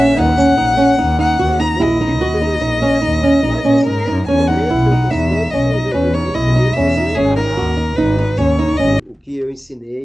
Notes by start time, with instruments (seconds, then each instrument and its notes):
Already playing: nylon-string guitar C#4
0.00 violin E5
0.17 double bass D#2, nylon-string guitar D#4, violin F#5
0.38 nylon-string guitar C#4
0.57 double bass A#1, nylon-string guitar D#4
0.77 nylon-string guitar C#4
0.98 double bass D#2, nylon-string guitar D#4
1.19 nylon-string guitar D#4, violin F#5
1.39 double bass D#2, nylon-string guitar F#4
1.60 nylon-string guitar D#4, violin A#5
1.80 double bass A#1, nylon-string guitar E4, violin D#5
2.01 nylon-string guitar D#4
2.21 double bass D#2, nylon-string guitar F#4
2.41 nylon-string guitar D#4
2.61 double bass A#1, nylon-string guitar D#4
2.82 nylon-string guitar C#4
3.02 double bass D#2, nylon-string guitar D#4
3.23 nylon-string guitar C#4
3.43 double bass A#1, nylon-string guitar D#4
3.65 double bass A#2, nylon-string guitar C#4
3.85 double bass G#2, nylon-string guitar D#4, violin A#4
4.07 double bass F#2, nylon-string guitar D#4
4.27 double bass E2, nylon-string guitar C#4, violin G#5
4.48 nylon-string guitar D#4, violin F#5
4.69 double bass B1, nylon-string guitar E4
4.91 nylon-string guitar D#4
5.10 double bass E2, nylon-string guitar D#4, violin E5
5.32 nylon-string guitar D#4
5.51 double bass B1, nylon-string guitar C#4, violin D#5
5.73 nylon-string guitar D#4
5.92 double bass E2, nylon-string guitar C#4, violin B4
6.14 nylon-string guitar D#4, violin C#5
6.34 double bass B1, nylon-string guitar E4, violin D#5
6.56 nylon-string guitar D#4
6.74 double bass E2, nylon-string guitar C#4, violin E5
6.97 nylon-string guitar D#4
7.15 double bass G#1, nylon-string guitar C#4, violin G#4
7.36 nylon-string guitar D#4, violin A#4
7.57 double bass D#2, nylon-string guitar F#4
7.77 nylon-string guitar D#4
7.96 double bass G#1, nylon-string guitar D#4, violin B4
8.18 nylon-string guitar D#4
8.38 double bass D#2, nylon-string guitar C#4, violin C#5
8.59 nylon-string guitar D#4
8.77 double bass G#1, nylon-string guitar C#4, violin D#5